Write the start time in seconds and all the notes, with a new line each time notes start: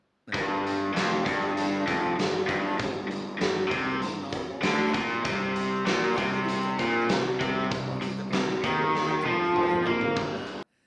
0.33 G1 G2, kick, closed hi-hat
0.67 closed hi-hat
0.93 F1 F2, snare, closed hi-hat
1.25 G1 G2, kick, closed hi-hat
1.57 closed hi-hat
1.87 F1 F2, kick, closed hi-hat
2.16 G1 G2, snare, closed hi-hat
2.47 G1 G2, kick, closed hi-hat
2.78 G1 G2, kick, closed hi-hat
3.07 G1 G2, closed hi-hat
3.38 G1 G2, snare, closed hi-hat
3.68 C2 C3, kick, closed hi-hat
4.00 G1 G2, closed hi-hat
4.32 kick, closed hi-hat
4.62 D2 D3, snare, closed hi-hat
4.94 A#1 A#2, kick, closed hi-hat
5.25 C2 C3, kick, closed hi-hat
5.56 closed hi-hat
5.86 A#1 A#2, snare, closed hi-hat
6.17 C2 C3, kick, closed hi-hat
6.48 closed hi-hat
6.79 A#1 A#2, kick, closed hi-hat
7.09 C2 C3, snare, closed hi-hat
7.40 C2 C3, kick, closed hi-hat
7.71 C2 C3, kick, closed hi-hat
8.01 C2 C3, closed hi-hat
8.30 C2, snare, closed hi-hat
8.35 C3
8.64 D#2 D#3, kick, closed hi-hat
8.95 snare
9.24 F2 F3, high tom
9.56 mid tom
9.71 mid tom
9.86 A#2 A#3, floor tom
10.01 floor tom
10.16 G1 G2 D3, kick, crash
10.46 G1, closed hi-hat